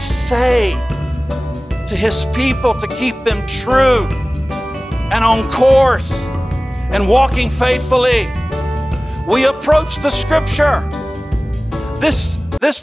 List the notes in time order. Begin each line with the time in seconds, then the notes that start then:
0.10 B1 D4, kick, closed hi-hat
0.34 B2 E4
0.49 F#3 B3 D4 F#4 B4 D5, closed hi-hat, tambourine
0.73 B2, high woodblock
0.90 D2, kick, cross-stick, closed hi-hat
1.13 B2, closed hi-hat
1.29 F#3 B3 D4 F#4 B4 D5, cross-stick, closed hi-hat, tambourine
1.52 B2 B4 D5, closed hi-hat
1.71 E5, kick, closed hi-hat
1.92 D2 E2 A2, closed hi-hat
2.09 D2 F#3 A3 D4 F#4 A4 D5, closed hi-hat, tambourine
2.33 D2 A2 D5, closed hi-hat
2.50 kick, cross-stick, closed hi-hat
2.73 D2 A2, closed hi-hat
2.90 F#3 A3 D4 F#4 A4 D5, closed hi-hat, tambourine
3.30 G4, kick, closed hi-hat
3.53 G2 D3
3.69 G1 G3 B3 D4 G4 B4 D5, closed hi-hat, tambourine
3.94 G2 D3 G4, cross-stick
4.11 D2 B4, kick, cross-stick, closed hi-hat
4.33 G2 D3, closed hi-hat
4.49 G3 B3 D4 G4 B4 D5, closed hi-hat, tambourine
4.73 G2 D3 F#4 B4 D5, closed hi-hat
4.92 A1 E4, kick, closed hi-hat
5.13 A2, closed hi-hat, high woodblock
5.29 C#2 E3 A3 C#4 E4 F#4 A4 C#5, closed hi-hat, tambourine
5.53 A2 E4, closed hi-hat
5.71 E2 C#4, kick, snare
5.94 A2
6.10 F#1 E3 A3 B3 C#4 E4 A4 C#5, mid tom, tambourine
6.34 floor tom, high woodblock
6.51 B1, kick, closed hi-hat
6.74 B2
6.89 F#3 B3 D4 F#4 B4 D5, closed hi-hat, tambourine
7.13 B2, high woodblock
7.17 cross-stick
7.32 D2, kick, cross-stick, closed hi-hat
7.54 B2, closed hi-hat
7.70 F#3 B3 D4 F#4 B4 D5, closed hi-hat, tambourine
7.94 B2 B4 D5, closed hi-hat
8.12 D4, kick, closed hi-hat
8.34 D2 E2 A2 F#4, closed hi-hat
8.50 D2 F#3 A3 D4 F#4 A4 D5, closed hi-hat, tambourine
8.74 D2 A2, closed hi-hat
8.92 kick, cross-stick, closed hi-hat
9.15 D2 A2, closed hi-hat
9.31 F#3 A3 D4 F#4 A4 D5, closed hi-hat, tambourine
9.72 B4, kick, closed hi-hat
9.96 G2 D3 G4
10.11 G1 G3 B3 D4 F#4 G4 B4 D5, closed hi-hat, tambourine
10.36 G2 D3 G4, high woodblock
10.51 D2, kick, cross-stick, closed hi-hat
10.74 G2 D3, closed hi-hat
10.91 G3 B3 D4 G4 B4 D5, closed hi-hat, tambourine
11.15 G2 D3 B4 D5, closed hi-hat
11.32 A1, kick, closed hi-hat
11.53 A2, closed hi-hat
11.72 C#2 E3 A3 C#4 E4 A4 C#5, closed hi-hat, tambourine
11.96 A2, closed hi-hat
12.11 E2, kick, cross-stick, closed hi-hat
12.35 A2, closed hi-hat
12.52 F#1 E3 A3 C#4 E4 A4 C#5, closed hi-hat, tambourine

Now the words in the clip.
say to his people to keep them true and on course and walking faithfully? We approach the scripture, this, this